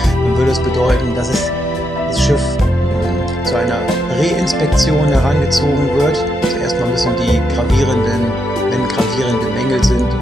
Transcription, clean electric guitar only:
X:1
M:6/8
L:1/16
Q:3/8=47
K:Flyd
V:1 name="Clean electric guitar"
E, B, E B, E B, E, B, E B, E B, | F, C F C F C F, C F C F C | F, C F C F C F, C F C F C | G, B, D B, D B, G, B, D B, D B, |]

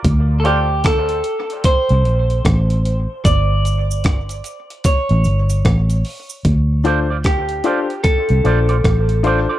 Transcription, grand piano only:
X:1
M:4/4
L:1/16
Q:"Swing 16ths" 1/4=75
K:Dm
V:1 name="Grand piano"
z2 [FAcd] z12 z | z16 | z2 [DFAc] z3 [DFAc] z3 [DFAc] [Ac] z2 [DFAc] z |]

